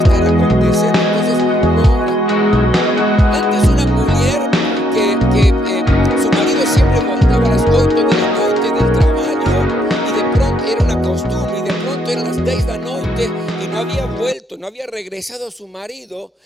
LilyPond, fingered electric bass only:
\new Staff \with { instrumentName = "Fingered electric bass" } { \clef bass \time 4/4 \key e \lydian \tempo 4 = 67 e,8 b,,16 r4 e,16 r8. b,,16 r4 | b,,8 fis,,16 r4 b,,16 r8 fis,,16 r8. fis,,16 r16 | b,,8 fis,,16 r4 b,,16 r8 fis,,16 r8. fis,,16 r16 | e,8 b,,16 r4 e,16 r8 b,,16 r8. b,,16 r16 | }